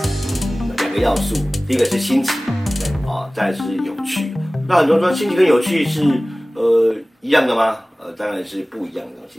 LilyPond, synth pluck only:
\new Staff \with { instrumentName = "Synth pluck" } { \clef bass \time 4/4 \key g \minor \tempo 4 = 160 g,4 g8 bes8 d'8 bes8 g8 d8 | g,4 g8 bes8 d'8 bes8 g8 d8 | c4 g8 c'8 d'8 c'8 g8 ees8 | c4 g8 c'8 d'8 c'8 g8 ees8 |
<d g bes d'>1~ | <d g bes d'>1 | }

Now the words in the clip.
嗯两个要素，第一个是新奇，对啊、哦，再来就是有趣。那很多人说新奇跟有趣是呃一样的吗？呃，当然是不一样的东西。